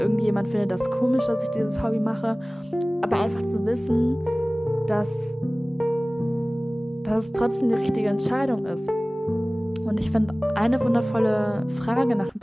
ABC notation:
X:1
M:4/4
L:1/8
Q:"Swing 16ths" 1/4=78
K:Cmix
V:1 name="Reed electric piano"
B2 c d4 F | G3 B4 B- | B3 G G3 A- | A3 d c =B2 _B |]
V:2 name="Reed electric piano" clef=bass
[C,E,B,]4 [D,G,C] z3 | [G,,F,B,]2 [F,,_E,A]2 [B,,D,A]2 [^C,^E,=B,]2 | [C,E,B,]3 z [D,G,C]3 z | [G,,F,B,]2 [F,,_E,A,]2 [B,,D,A,]2 [^C,^E,=B,] z |]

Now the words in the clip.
irgendjemand findet das komisch, dass ich dieses Hobby mache. Aber einfach zu wissen, dass, dass es trotzdem die richtige Entscheidung ist. Und ich finde, eine wundervolle Frage, nach